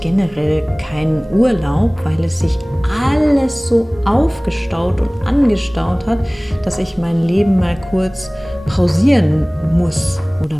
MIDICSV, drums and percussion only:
0, 0, Header, 1, 2, 480
1, 0, Start_track
1, 0, Tempo, 431655
1, 755, Time_signature, 4, 2, 24, 8
1, 11610, End_track
2, 0, Start_track
2, 0, Title_t, "Drums"
2, 156, Note_on_c, 9, 42, 81
2, 267, Note_off_c, 9, 42, 0
2, 273, Note_on_c, 9, 42, 73
2, 384, Note_off_c, 9, 42, 0
2, 520, Note_on_c, 9, 42, 85
2, 631, Note_off_c, 9, 42, 0
2, 754, Note_on_c, 9, 42, 84
2, 755, Note_on_c, 9, 36, 124
2, 865, Note_off_c, 9, 42, 0
2, 866, Note_off_c, 9, 36, 0
2, 1120, Note_on_c, 9, 42, 85
2, 1231, Note_off_c, 9, 42, 0
2, 1482, Note_on_c, 9, 42, 86
2, 1593, Note_off_c, 9, 42, 0
2, 1720, Note_on_c, 9, 42, 72
2, 1831, Note_off_c, 9, 42, 0
2, 1955, Note_on_c, 9, 36, 88
2, 2066, Note_off_c, 9, 36, 0
2, 2076, Note_on_c, 9, 42, 76
2, 2187, Note_off_c, 9, 42, 0
2, 2196, Note_on_c, 9, 39, 106
2, 2307, Note_off_c, 9, 39, 0
2, 2436, Note_on_c, 9, 42, 49
2, 2515, Note_off_c, 9, 42, 0
2, 2515, Note_on_c, 9, 42, 53
2, 2595, Note_off_c, 9, 42, 0
2, 2595, Note_on_c, 9, 42, 61
2, 2674, Note_off_c, 9, 42, 0
2, 2674, Note_on_c, 9, 42, 65
2, 2675, Note_on_c, 9, 36, 126
2, 2755, Note_off_c, 9, 42, 0
2, 2755, Note_on_c, 9, 42, 74
2, 2786, Note_off_c, 9, 36, 0
2, 2834, Note_off_c, 9, 42, 0
2, 2834, Note_on_c, 9, 42, 76
2, 2946, Note_off_c, 9, 42, 0
2, 3040, Note_on_c, 9, 42, 85
2, 3042, Note_on_c, 9, 36, 96
2, 3151, Note_off_c, 9, 42, 0
2, 3153, Note_off_c, 9, 36, 0
2, 3395, Note_on_c, 9, 36, 106
2, 3401, Note_on_c, 9, 42, 86
2, 3506, Note_off_c, 9, 36, 0
2, 3513, Note_off_c, 9, 42, 0
2, 3633, Note_on_c, 9, 39, 118
2, 3637, Note_on_c, 9, 42, 74
2, 3745, Note_off_c, 9, 39, 0
2, 3748, Note_off_c, 9, 42, 0
2, 3995, Note_on_c, 9, 42, 77
2, 4106, Note_off_c, 9, 42, 0
2, 4113, Note_on_c, 9, 42, 71
2, 4224, Note_off_c, 9, 42, 0
2, 4360, Note_on_c, 9, 42, 82
2, 4471, Note_off_c, 9, 42, 0
2, 4594, Note_on_c, 9, 42, 87
2, 4595, Note_on_c, 9, 36, 122
2, 4705, Note_off_c, 9, 42, 0
2, 4706, Note_off_c, 9, 36, 0
2, 4961, Note_on_c, 9, 42, 85
2, 5072, Note_off_c, 9, 42, 0
2, 5074, Note_on_c, 9, 37, 78
2, 5185, Note_off_c, 9, 37, 0
2, 5322, Note_on_c, 9, 42, 89
2, 5433, Note_off_c, 9, 42, 0
2, 5443, Note_on_c, 9, 36, 96
2, 5554, Note_off_c, 9, 36, 0
2, 5559, Note_on_c, 9, 42, 74
2, 5670, Note_off_c, 9, 42, 0
2, 5795, Note_on_c, 9, 36, 90
2, 5795, Note_on_c, 9, 37, 100
2, 5906, Note_off_c, 9, 36, 0
2, 5906, Note_off_c, 9, 37, 0
2, 5917, Note_on_c, 9, 42, 79
2, 6028, Note_off_c, 9, 42, 0
2, 6036, Note_on_c, 9, 39, 107
2, 6147, Note_off_c, 9, 39, 0
2, 6276, Note_on_c, 9, 42, 50
2, 6357, Note_off_c, 9, 42, 0
2, 6357, Note_on_c, 9, 42, 67
2, 6435, Note_off_c, 9, 42, 0
2, 6435, Note_on_c, 9, 42, 81
2, 6514, Note_off_c, 9, 42, 0
2, 6514, Note_on_c, 9, 42, 87
2, 6516, Note_on_c, 9, 36, 123
2, 6625, Note_off_c, 9, 42, 0
2, 6627, Note_off_c, 9, 36, 0
2, 6881, Note_on_c, 9, 42, 88
2, 6883, Note_on_c, 9, 36, 94
2, 6992, Note_off_c, 9, 42, 0
2, 6994, Note_off_c, 9, 36, 0
2, 7235, Note_on_c, 9, 36, 107
2, 7242, Note_on_c, 9, 42, 86
2, 7347, Note_off_c, 9, 36, 0
2, 7354, Note_off_c, 9, 42, 0
2, 7475, Note_on_c, 9, 39, 115
2, 7479, Note_on_c, 9, 42, 73
2, 7586, Note_off_c, 9, 39, 0
2, 7590, Note_off_c, 9, 42, 0
2, 7836, Note_on_c, 9, 42, 79
2, 7948, Note_off_c, 9, 42, 0
2, 7953, Note_on_c, 9, 42, 73
2, 8065, Note_off_c, 9, 42, 0
2, 8199, Note_on_c, 9, 42, 85
2, 8311, Note_off_c, 9, 42, 0
2, 8434, Note_on_c, 9, 42, 86
2, 8435, Note_on_c, 9, 36, 119
2, 8545, Note_off_c, 9, 42, 0
2, 8546, Note_off_c, 9, 36, 0
2, 8801, Note_on_c, 9, 42, 89
2, 8912, Note_off_c, 9, 42, 0
2, 9162, Note_on_c, 9, 42, 90
2, 9273, Note_off_c, 9, 42, 0
2, 9399, Note_on_c, 9, 42, 71
2, 9510, Note_off_c, 9, 42, 0
2, 9635, Note_on_c, 9, 36, 90
2, 9746, Note_off_c, 9, 36, 0
2, 9756, Note_on_c, 9, 42, 77
2, 9868, Note_off_c, 9, 42, 0
2, 9875, Note_on_c, 9, 39, 110
2, 9987, Note_off_c, 9, 39, 0
2, 10115, Note_on_c, 9, 42, 48
2, 10194, Note_off_c, 9, 42, 0
2, 10194, Note_on_c, 9, 42, 54
2, 10275, Note_off_c, 9, 42, 0
2, 10275, Note_on_c, 9, 42, 61
2, 10354, Note_off_c, 9, 42, 0
2, 10354, Note_on_c, 9, 42, 69
2, 10355, Note_on_c, 9, 36, 120
2, 10434, Note_off_c, 9, 42, 0
2, 10434, Note_on_c, 9, 42, 73
2, 10466, Note_off_c, 9, 36, 0
2, 10514, Note_off_c, 9, 42, 0
2, 10514, Note_on_c, 9, 42, 78
2, 10625, Note_off_c, 9, 42, 0
2, 10720, Note_on_c, 9, 42, 85
2, 10722, Note_on_c, 9, 36, 98
2, 10831, Note_off_c, 9, 42, 0
2, 10833, Note_off_c, 9, 36, 0
2, 11075, Note_on_c, 9, 36, 109
2, 11082, Note_on_c, 9, 42, 89
2, 11186, Note_off_c, 9, 36, 0
2, 11193, Note_off_c, 9, 42, 0
2, 11315, Note_on_c, 9, 39, 116
2, 11318, Note_on_c, 9, 42, 71
2, 11426, Note_off_c, 9, 39, 0
2, 11429, Note_off_c, 9, 42, 0
2, 11610, End_track
0, 0, End_of_file